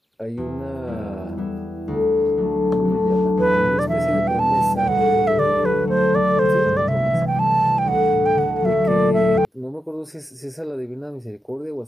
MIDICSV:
0, 0, Header, 1, 3, 480
1, 0, Start_track
1, 0, Key_signature, 1, "minor"
1, 0, Tempo, 498339
1, 363, Time_signature, 3, 2, 24, 8
1, 9102, End_track
2, 0, Start_track
2, 0, Title_t, "Flute"
2, 0, Program_c, 0, 73
2, 3272, Note_on_c, 0, 71, 86
2, 3649, Note_on_c, 0, 74, 70
2, 3664, Note_off_c, 0, 71, 0
2, 3739, Note_off_c, 0, 74, 0
2, 3744, Note_on_c, 0, 76, 74
2, 4118, Note_on_c, 0, 79, 84
2, 4132, Note_off_c, 0, 76, 0
2, 4231, Note_on_c, 0, 81, 95
2, 4246, Note_off_c, 0, 79, 0
2, 4583, Note_off_c, 0, 81, 0
2, 4589, Note_on_c, 0, 79, 85
2, 4699, Note_on_c, 0, 78, 107
2, 4714, Note_off_c, 0, 79, 0
2, 5079, Note_on_c, 0, 76, 88
2, 5093, Note_off_c, 0, 78, 0
2, 5191, Note_on_c, 0, 74, 73
2, 5206, Note_off_c, 0, 76, 0
2, 5445, Note_on_c, 0, 71, 64
2, 5460, Note_off_c, 0, 74, 0
2, 5658, Note_off_c, 0, 71, 0
2, 5672, Note_on_c, 0, 72, 83
2, 5923, Note_on_c, 0, 74, 90
2, 5937, Note_off_c, 0, 72, 0
2, 6155, Note_on_c, 0, 72, 88
2, 6169, Note_off_c, 0, 74, 0
2, 6519, Note_on_c, 0, 74, 77
2, 6533, Note_off_c, 0, 72, 0
2, 6629, Note_on_c, 0, 76, 72
2, 6643, Note_off_c, 0, 74, 0
2, 6985, Note_off_c, 0, 76, 0
2, 7006, Note_on_c, 0, 79, 67
2, 7120, Note_on_c, 0, 81, 82
2, 7134, Note_off_c, 0, 79, 0
2, 7497, Note_on_c, 0, 79, 75
2, 7511, Note_off_c, 0, 81, 0
2, 7590, Note_on_c, 0, 78, 96
2, 7605, Note_off_c, 0, 79, 0
2, 7954, Note_on_c, 0, 79, 82
2, 7968, Note_off_c, 0, 78, 0
2, 8073, Note_on_c, 0, 78, 72
2, 8087, Note_off_c, 0, 79, 0
2, 8247, Note_off_c, 0, 78, 0
2, 8247, Note_on_c, 0, 78, 58
2, 8335, Note_on_c, 0, 76, 73
2, 8349, Note_off_c, 0, 78, 0
2, 8550, Note_on_c, 0, 74, 79
2, 8564, Note_off_c, 0, 76, 0
2, 8792, Note_off_c, 0, 74, 0
2, 8798, Note_on_c, 0, 76, 74
2, 9032, Note_on_c, 0, 79, 85
2, 9046, Note_off_c, 0, 76, 0
2, 9102, Note_off_c, 0, 79, 0
2, 9102, End_track
3, 0, Start_track
3, 0, Title_t, "Harp"
3, 0, Program_c, 1, 46
3, 362, Note_on_c, 1, 40, 49
3, 841, Note_on_c, 1, 55, 42
3, 845, Note_on_c, 1, 59, 39
3, 854, Note_on_c, 1, 64, 50
3, 1313, Note_off_c, 1, 55, 0
3, 1324, Note_on_c, 1, 55, 43
3, 1326, Note_off_c, 1, 59, 0
3, 1329, Note_off_c, 1, 64, 0
3, 1330, Note_on_c, 1, 59, 40
3, 1333, Note_on_c, 1, 64, 44
3, 1808, Note_on_c, 1, 38, 57
3, 1855, Note_off_c, 1, 40, 0
3, 1855, Note_off_c, 1, 55, 0
3, 2286, Note_on_c, 1, 54, 41
3, 2290, Note_on_c, 1, 57, 40
3, 2295, Note_on_c, 1, 62, 49
3, 2739, Note_off_c, 1, 54, 0
3, 2743, Note_on_c, 1, 54, 45
3, 2765, Note_off_c, 1, 57, 0
3, 2769, Note_on_c, 1, 57, 37
3, 2791, Note_off_c, 1, 62, 0
3, 2795, Note_on_c, 1, 62, 54
3, 3249, Note_on_c, 1, 40, 57
3, 3296, Note_off_c, 1, 38, 0
3, 3297, Note_off_c, 1, 54, 0
3, 3504, Note_on_c, 1, 47, 35
3, 3731, Note_on_c, 1, 52, 47
3, 3848, Note_off_c, 1, 64, 0
3, 3975, Note_on_c, 1, 55, 59
3, 4195, Note_off_c, 1, 59, 0
3, 4199, Note_on_c, 1, 59, 57
3, 4443, Note_off_c, 1, 52, 0
3, 4455, Note_on_c, 1, 52, 46
3, 4685, Note_on_c, 1, 38, 55
3, 4736, Note_off_c, 1, 40, 0
3, 4736, Note_off_c, 1, 47, 0
3, 4736, Note_off_c, 1, 52, 0
3, 4736, Note_off_c, 1, 55, 0
3, 4943, Note_on_c, 1, 45, 47
3, 5165, Note_on_c, 1, 50, 46
3, 5216, Note_off_c, 1, 45, 0
3, 5420, Note_on_c, 1, 54, 54
3, 5491, Note_off_c, 1, 62, 0
3, 5652, Note_off_c, 1, 57, 0
3, 5656, Note_on_c, 1, 57, 56
3, 5901, Note_off_c, 1, 50, 0
3, 5912, Note_on_c, 1, 50, 48
3, 5935, Note_off_c, 1, 54, 0
3, 6132, Note_on_c, 1, 36, 57
3, 6174, Note_off_c, 1, 38, 0
3, 6174, Note_off_c, 1, 50, 0
3, 6189, Note_off_c, 1, 59, 0
3, 6393, Note_on_c, 1, 43, 38
3, 6613, Note_on_c, 1, 48, 55
3, 6654, Note_off_c, 1, 43, 0
3, 6865, Note_on_c, 1, 52, 53
3, 7087, Note_on_c, 1, 55, 58
3, 7335, Note_off_c, 1, 48, 0
3, 7347, Note_on_c, 1, 48, 46
3, 7372, Note_off_c, 1, 52, 0
3, 7559, Note_on_c, 1, 38, 58
3, 7612, Note_off_c, 1, 36, 0
3, 7612, Note_off_c, 1, 48, 0
3, 7612, Note_off_c, 1, 55, 0
3, 7822, Note_on_c, 1, 45, 36
3, 8045, Note_on_c, 1, 50, 48
3, 8091, Note_off_c, 1, 45, 0
3, 8300, Note_on_c, 1, 54, 52
3, 8522, Note_off_c, 1, 57, 0
3, 8526, Note_on_c, 1, 57, 49
3, 8773, Note_off_c, 1, 50, 0
3, 8785, Note_on_c, 1, 50, 46
3, 8810, Note_off_c, 1, 54, 0
3, 8996, Note_on_c, 1, 40, 62
3, 9049, Note_off_c, 1, 38, 0
3, 9049, Note_off_c, 1, 50, 0
3, 9102, Note_off_c, 1, 40, 0
3, 9102, Note_off_c, 1, 57, 0
3, 9102, End_track
0, 0, End_of_file